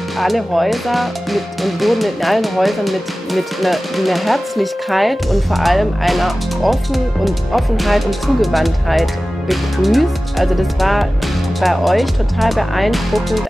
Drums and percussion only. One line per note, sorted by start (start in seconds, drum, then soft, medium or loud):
0.08 snare medium
0.30 closed hi-hat medium
0.73 snare medium
0.73 closed hi-hat medium
0.94 snare medium
1.15 closed hi-hat medium
1.27 snare medium
1.58 snare medium
1.58 closed hi-hat medium
1.80 snare medium
2.01 snare medium
2.01 closed hi-hat medium
2.23 snare medium
2.44 snare medium
2.44 closed hi-hat medium
2.65 snare medium
2.87 snare medium
2.87 closed hi-hat medium
3.08 snare medium
3.30 snare medium
3.30 closed hi-hat medium
3.51 snare medium
3.63 snare medium
3.73 snare loud
3.73 closed hi-hat medium
3.84 snare medium
3.94 snare loud
4.06 snare medium
4.15 snare loud
4.15 closed hi-hat medium
4.27 snare medium
4.91 high tom medium
5.01 mid tom medium
5.13 mid tom medium
5.23 kick loud
5.23 closed hi-hat medium
5.23 crash loud
5.56 closed hi-hat medium
5.65 closed hi-hat medium
6.08 snare loud
6.08 clap medium
6.08 closed hi-hat medium
6.30 closed hi-hat medium
6.41 closed hi-hat medium
6.41 shaker medium
6.51 closed hi-hat medium
6.73 kick medium
6.73 closed hi-hat medium
6.84 shaker medium
6.94 kick loud
6.94 closed hi-hat medium
7.27 kick medium
7.27 closed hi-hat medium
7.37 closed hi-hat medium
7.58 kick loud
7.80 snare loud
7.80 clap loud
7.80 closed hi-hat medium
7.80 shaker soft
8.01 closed hi-hat medium
8.13 closed hi-hat medium
8.13 shaker medium
8.23 closed hi-hat medium
8.44 closed hi-hat medium
8.56 shaker medium
8.65 kick loud
8.65 closed hi-hat medium
8.99 closed hi-hat medium
9.08 closed hi-hat medium
9.51 snare loud
9.51 clap medium
9.51 closed hi-hat medium
9.73 closed hi-hat medium
9.84 closed hi-hat medium
9.84 shaker medium
9.94 closed hi-hat medium
10.15 kick medium
10.15 closed hi-hat medium
10.27 shaker medium
10.37 kick loud
10.37 closed hi-hat medium
10.70 kick medium
10.70 closed hi-hat soft
10.80 closed hi-hat medium
11.01 kick loud
11.23 snare loud
11.23 clap medium
11.23 closed hi-hat medium
11.23 shaker medium
11.44 closed hi-hat soft
11.56 closed hi-hat medium
11.56 shaker medium
11.65 closed hi-hat medium
11.87 closed hi-hat medium
11.99 shaker medium
12.08 kick loud
12.08 closed hi-hat medium
12.41 closed hi-hat medium
12.51 closed hi-hat medium
12.94 snare loud
12.94 clap medium
12.94 closed hi-hat medium
13.15 closed hi-hat medium
13.27 closed hi-hat medium
13.27 shaker medium
13.37 closed hi-hat medium